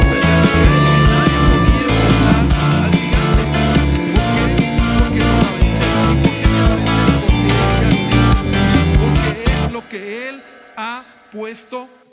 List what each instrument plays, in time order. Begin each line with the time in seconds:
Already playing: clean electric guitar E3 A3 C#4 E4, string machine A4 E5 C#6, trumpet C#5
0.02 kick, ride
0.23 picked electric bass E2, overdriven electric guitar E3, clean electric guitar A3 C#4 E4, ride
0.43 clean electric guitar E3 A3 C#4 E4, trumpet C#5, snare, ride, tambourine
0.54 picked electric bass E2
0.63 picked electric bass D2, clean electric guitar D3 F3 A3 D4 E4, string machine D5 E5 E6, kick, crash
0.67 trumpet D5
0.84 clean electric guitar D3 F3 A3 D4 E4
1.05 overdriven electric guitar D3 F4, clean electric guitar A3 D4 E4, kick, ride
1.25 picked electric bass C#2, clean electric guitar D3 F3 A3 D4 E4, overdriven electric guitar F4, snare, ride, tambourine
1.46 clean electric guitar A3 D4 E4, kick, ride
1.59 picked electric bass A1
1.68 kick, ride
1.88 picked electric bass A1, overdriven electric guitar D3 F4, clean electric guitar A3 D4 E4, ride
2.08 picked electric bass A1, overdriven electric guitar D3 F4, clean electric guitar F3 A3 D4 E4, snare, tambourine
2.21 snare
2.31 picked electric bass C#2, snare
2.41 snare
2.50 picked electric bass D2, clean electric guitar D3 F3 A3 D4 E4, overdriven electric guitar F4, kick, crash
2.62 picked electric bass D3
2.71 picked electric bass F2, ride
2.92 clean electric guitar D3 F3 A3 D4 E4, snare, ride
3.12 picked electric bass D3, overdriven electric guitar D3 F4, clean electric guitar A3 D4 E4, kick, ride
3.34 kick, ride
3.44 picked electric bass D2
3.53 overdriven electric guitar D3 F4, clean electric guitar A3 D4 E4, ride
3.75 picked electric bass C#2, clean electric guitar F3 A3 D4 E4, snare, ride
3.95 ride
4.07 snare
4.16 picked electric bass A#1, clean electric guitar A#2 D3 A#3 D4 F4, kick, ride
4.27 picked electric bass A#1
4.37 picked electric bass A#1, ride
4.58 clean electric guitar A#2 D3 A#3 D4 F4, snare, ride
4.78 picked electric bass A#1, overdriven electric guitar D3, clean electric guitar A#3 D4 F4, kick, ride
4.98 kick, ride
5.10 picked electric bass G1
5.20 picked electric bass A#1, overdriven electric guitar D3, clean electric guitar A#3 D4 F4, ride
5.40 clean electric guitar D3 A#3 D4 F4, snare, ride
5.60 picked electric bass A1, clean electric guitar A2 E3 A3 C#4 E4, kick, ride
5.73 snare
5.81 clean electric guitar A2 E3 A3 C#4 E4, ride
5.94 picked electric bass A2
6.04 picked electric bass C#2, ride
6.23 clean electric guitar A2 E3 A3 C#4 E4, snare, ride, tambourine
6.44 picked electric bass A2, overdriven electric guitar E3, clean electric guitar A3 C#4 E4, kick, ride
6.66 kick, ride
6.77 picked electric bass A1
6.86 overdriven electric guitar E3, clean electric guitar A3 C#4 E4, ride
7.06 picked electric bass C#2, clean electric guitar E3 A3 C#4 E4, snare, ride, tambourine
7.28 picked electric bass A#1, clean electric guitar A#2 D3 G3 D4 G4, kick, ride
7.49 clean electric guitar A#2 D3 G3 D4 G4, ride
7.61 picked electric bass A#1
7.70 picked electric bass A#1, ride
7.91 clean electric guitar A#2 D3 G3 D4 G4, snare, ride, tambourine
8.11 picked electric bass A#1, overdriven electric guitar D3, clean electric guitar G3 D4 G4, ride
8.32 kick, ride
8.44 picked electric bass E1
8.53 picked electric bass E1, overdriven electric guitar D3, clean electric guitar G3 D4 G4, ride
8.65 snare
8.74 picked electric bass E2, clean electric guitar D3 G3 D4 G4, snare, ride, tambourine
8.94 picked electric bass D2, kick, ride
9.06 snare
9.15 picked electric bass D2, clean electric guitar D3 F3 A3 D4 E4, overdriven electric guitar F4, kick, snare, tambourine
9.47 picked electric bass D2, clean electric guitar D3 F3 A3 D4 E4, overdriven electric guitar F4, kick, crash, tambourine